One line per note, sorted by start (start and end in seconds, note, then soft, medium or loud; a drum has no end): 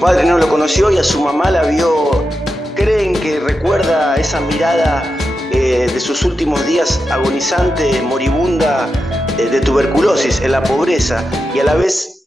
0.07 0.43 A1 loud
0.07 0.72 A2 medium
0.07 kick loud
0.07 snare soft
0.16 snare soft
0.23 0.57 F#5 loud
0.23 snare soft
0.40 0.57 E3 medium
0.40 0.58 A3 loud
0.40 0.58 C#4 loud
0.40 0.56 E4 loud
0.40 snare loud
0.40 hi-hat pedal medium
0.58 0.76 C#4 medium
0.58 0.75 E4 medium
0.58 0.76 C#5 medium
0.58 muted upright bass stroke medium
0.58 snare soft
0.76 1.12 E1 medium
0.76 1.08 B2 medium
0.76 0.92 B4 medium
0.76 kick loud
0.76 snare soft
0.92 1.09 C#5 medium
0.92 snare soft
1.09 1.42 C#3 medium
1.09 1.26 B4 medium
1.09 snare loud
1.09 hi-hat pedal medium
1.26 1.43 F#4 medium
1.26 muted upright bass stroke medium
1.26 snare soft
1.42 1.80 D2 loud
1.42 1.76 D3 medium
1.42 1.60 E4 medium
1.42 kick loud
1.42 snare soft
1.60 1.77 F#4 medium
1.60 snare soft
1.77 1.94 D3 medium
1.77 1.94 A3 medium
1.77 1.95 D4 medium
1.77 1.94 E4 medium
1.77 1.93 F#4 medium
1.77 snare loud
1.77 hi-hat pedal medium
1.94 2.78 D4 medium
1.94 2.12 D4 soft
1.94 2.11 F#4 medium
1.94 muted upright bass stroke medium
1.94 snare soft
2.04 snare soft
2.12 2.48 A1 medium
2.12 2.45 D3 medium
2.12 kick loud
2.12 snare soft
2.30 snare soft
2.46 2.79 B2 loud
2.46 snare loud
2.46 hi-hat pedal loud
2.64 muted upright bass stroke medium
2.64 snare soft
2.80 3.17 A1 loud
2.80 3.45 A2 medium
2.80 kick loud
2.80 snare soft
2.98 snare soft
3.14 3.31 E3 medium
3.14 3.31 A3 medium
3.14 3.31 C#4 medium
3.14 3.29 E4 loud
3.14 snare loud
3.14 hi-hat pedal loud
3.31 3.49 C#4 medium
3.31 3.48 E4 medium
3.31 muted upright bass stroke medium
3.31 snare soft
3.49 3.84 E1 medium
3.49 4.14 E2 medium
3.49 kick loud
3.49 snare soft
3.66 3.81 C#5 medium
3.66 3.82 E5 loud
3.66 snare soft
3.82 3.99 E3 medium
3.82 3.99 A3 loud
3.82 3.99 C#4 loud
3.82 3.98 E4 loud
3.82 3.97 C#5 medium
3.82 3.98 E5 medium
3.82 snare loud
3.82 hi-hat pedal loud
3.99 4.17 C#4 medium
3.99 4.16 E4 medium
3.99 4.15 C#5 medium
3.99 4.16 E5 loud
3.99 muted upright bass stroke medium
3.99 snare soft
4.16 4.53 A1 loud
4.16 4.82 A2 medium
4.16 4.31 A4 medium
4.16 4.32 C5 medium
4.16 kick loud
4.16 snare soft
4.32 4.49 A4 medium
4.32 4.50 C5 loud
4.32 snare soft
4.50 4.67 E3 medium
4.50 4.67 A3 medium
4.50 4.68 C#4 medium
4.50 4.66 E4 loud
4.50 4.66 A4 medium
4.50 4.67 C5 medium
4.50 snare loud
4.50 hi-hat pedal medium
4.66 4.82 C#4 medium
4.66 4.85 C#4 medium
4.66 4.84 E4 medium
4.66 4.83 A4 medium
4.66 muted upright bass stroke medium
4.66 snare soft
4.77 snare soft
4.83 5.00 B1 medium
4.83 5.50 E2 medium
4.83 4.99 C#4 medium
4.83 4.99 A4 medium
4.83 kick loud
4.83 snare soft
5.00 5.17 C#4 medium
5.00 5.16 A4 medium
5.00 snare soft
5.17 5.34 C#2 medium
5.17 5.35 E3 loud
5.17 5.36 A3 loud
5.17 5.36 C#4 medium
5.17 5.35 E4 loud
5.17 6.18 A4 medium
5.17 snare loud
5.17 hi-hat pedal medium
5.36 5.54 C#4 soft
5.36 5.53 E4 medium
5.36 muted upright bass stroke medium
5.36 snare soft
5.54 5.89 D2 medium
5.54 5.86 D3 medium
5.54 kick loud
5.54 snare soft
5.71 snare soft
5.87 6.04 D3 medium
5.87 6.04 A3 medium
5.87 6.05 D4 loud
5.87 6.03 F#4 medium
5.87 snare loud
5.87 hi-hat pedal medium
6.04 6.22 D4 medium
6.04 6.21 F#4 medium
6.04 muted upright bass stroke medium
6.04 snare soft
6.21 6.58 A1 medium
6.21 6.86 A2 medium
6.21 kick loud
6.21 snare soft
6.39 snare soft
6.55 6.72 D3 medium
6.55 6.72 A3 loud
6.55 6.73 D4 medium
6.55 6.71 F#4 loud
6.55 6.73 C#5 loud
6.55 snare loud
6.55 hi-hat pedal medium
6.72 6.90 D4 soft
6.72 6.89 F#4 medium
6.72 7.06 B4 medium
6.72 muted upright bass stroke medium
6.72 snare soft
6.90 7.26 D2 loud
6.90 7.22 D3 loud
6.90 kick loud
6.90 snare soft
6.99 snare soft
7.07 7.40 C#5 loud
7.07 snare soft
7.24 7.56 D3 medium
7.24 7.57 A3 medium
7.24 7.57 D4 medium
7.24 7.57 F#4 loud
7.24 snare loud
7.24 hi-hat pedal medium
7.41 7.58 A4 medium
7.41 muted upright bass stroke medium
7.41 snare soft
7.50 snare soft
7.58 7.94 A1 medium
7.58 8.23 A2 medium
7.58 7.91 E4 loud
7.58 kick loud
7.58 snare soft
7.75 snare soft
7.92 8.08 D3 medium
7.92 8.09 A3 loud
7.92 8.09 D4 loud
7.92 8.07 E4 loud
7.92 8.07 F#4 loud
7.92 snare loud
7.92 hi-hat pedal loud
8.08 8.26 D4 medium
8.08 8.42 E4 loud
8.08 8.25 F#4 medium
8.08 muted upright bass stroke medium
8.08 snare soft
8.26 8.62 A1 loud
8.26 8.91 A2 medium
8.26 8.42 A2 medium
8.26 8.42 E3 loud
8.26 kick loud
8.26 snare soft
8.43 8.58 A2 medium
8.43 8.59 E3 medium
8.43 snare soft
8.60 8.76 A2 medium
8.60 8.76 E3 medium
8.60 8.76 F#3 medium
8.60 8.77 A3 medium
8.60 8.77 C#4 medium
8.60 8.76 E4 loud
8.60 8.77 A4 loud
8.60 snare loud
8.60 hi-hat pedal medium
8.77 8.93 A2 medium
8.77 8.93 E3 medium
8.77 8.95 C#4 medium
8.77 8.94 E4 medium
8.77 8.93 B4 medium
8.77 muted upright bass stroke medium
8.77 snare soft
8.86 snare soft
8.93 9.30 E1 medium
8.93 9.59 E2 loud
8.93 9.10 A2 medium
8.93 9.10 E3 loud
8.93 9.10 C#5 loud
8.93 kick loud
8.93 snare soft
9.11 9.27 A2 medium
9.11 9.27 E3 medium
9.11 9.77 E5 loud
9.11 snare soft
9.27 9.44 A2 medium
9.27 9.44 E3 loud
9.27 9.44 E3 medium
9.27 9.45 A3 loud
9.27 9.45 C#4 medium
9.27 9.43 E4 loud
9.27 snare loud
9.27 hi-hat pedal medium
9.44 9.61 A2 medium
9.44 9.61 E3 medium
9.44 9.62 C#4 medium
9.44 9.61 E4 medium
9.44 muted upright bass stroke medium
9.44 snare soft
9.62 9.99 A1 loud
9.62 10.27 A2 loud
9.62 9.78 A2 medium
9.62 9.78 E3 loud
9.62 kick loud
9.62 snare soft
9.79 9.95 A2 medium
9.79 9.95 E3 medium
9.79 9.96 C#5 loud
9.79 snare soft
9.95 10.12 A2 medium
9.95 10.12 E3 medium
9.95 10.12 F#3 loud
9.95 10.12 A3 medium
9.95 10.13 C#4 medium
9.95 10.11 E4 loud
9.95 10.12 B4 loud
9.95 snare loud
9.95 hi-hat pedal medium
10.12 10.29 A2 medium
10.12 10.29 E3 medium
10.12 10.30 C#4 soft
10.12 10.29 E4 medium
10.12 10.46 A4 loud
10.12 muted upright bass stroke medium
10.12 snare soft
10.30 10.67 E1 medium
10.30 10.95 E2 medium
10.30 10.46 A2 medium
10.30 10.46 E3 loud
10.30 kick loud
10.30 snare soft
10.47 10.63 A2 medium
10.47 10.63 E3 medium
10.47 snare soft
10.64 10.80 A2 medium
10.64 10.81 E3 medium
10.64 10.80 E3 medium
10.64 10.81 A3 medium
10.64 10.81 C#4 medium
10.64 10.80 E4 loud
10.64 snare loud
10.64 hi-hat pedal medium
10.81 10.97 A2 medium
10.81 10.97 E3 medium
10.81 10.99 C#4 medium
10.81 10.98 E4 medium
10.81 muted upright bass stroke medium
10.81 snare soft
10.98 11.35 E1 loud
10.98 11.63 E2 medium
10.98 11.14 E2 medium
10.98 11.15 B2 loud
10.98 kick loud
10.98 snare soft
11.15 11.31 E2 medium
11.15 11.31 B2 medium
11.15 snare soft
11.32 11.48 E2 medium
11.32 11.48 C#3 medium
11.32 11.49 E3 medium
11.32 11.49 G#3 medium
11.32 11.49 B3 loud
11.32 11.48 E4 loud
11.32 11.49 G4 loud
11.32 snare loud
11.32 hi-hat pedal medium
11.49 11.65 E2 medium
11.49 11.66 B2 loud
11.49 11.67 B3 medium
11.49 11.66 E4 medium
11.49 11.67 B4 loud
11.49 muted upright bass stroke medium
11.49 snare soft
11.58 snare soft
11.66 11.81 B1 medium
11.66 11.82 E2 medium
11.66 11.83 B2 medium
11.66 11.83 C#5 loud
11.66 kick loud
11.66 snare soft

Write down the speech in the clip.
padre no lo conoció y a su mamá la vio, creen que recuerda esa mirada eh, de sus últimos días agonizante, moribunda, eh, de tuberculosis, en la pobreza, y a la vez